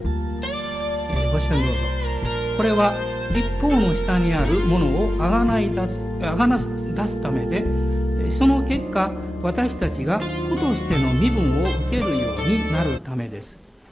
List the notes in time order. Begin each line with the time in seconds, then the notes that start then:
0.04 D2 G3 A#3 F4 A5
0.43 D5
1.13 C2 D5
1.53 C5
2.07 A#4
2.22 A#1 A#4
2.63 C5
3.30 F1
3.35 A#4
3.71 A#4
4.39 G1 G3 A#3 F4 A4
4.45 F4
5.48 A1
6.57 A#1
7.65 C2
8.73 D2 F#3 D4 D#4 C5
9.82 D#2
10.22 F4
10.57 F#4
10.90 C2 A4
11.65 C5
11.97 D2
12.02 D5
12.38 A4
12.74 C5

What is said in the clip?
えご視聴どうぞ。これは立法の下にあるものをあがない出すあがな出すためでその結果私たちが子としての身分を受けるようになるためです。